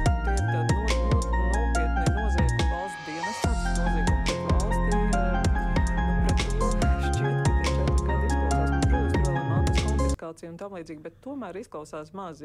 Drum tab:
CC |----------------|----------------|x---------------|----------------|
HH |x--x--x-x--x--x-|x--x---x--------|x--x--x-x--x--x-|x--x---x---x-xox|
CP |--------x-------|----------------|--------x-------|------------x---|
SD |--------o-------|--------o-------|--------o-------|------r-----o---|
BD |o-----o---o-----|---o--o-o-------|o-----o---o-----|---o--o----o----|

CC |----------------|----------------|
HH |x--x--x-x--x--x-|x--x---x---x-xox|
CP |--------x-------|------------x---|
SD |--------o-------|------r-----o---|
BD |o-----o---o-----|---o--o----o----|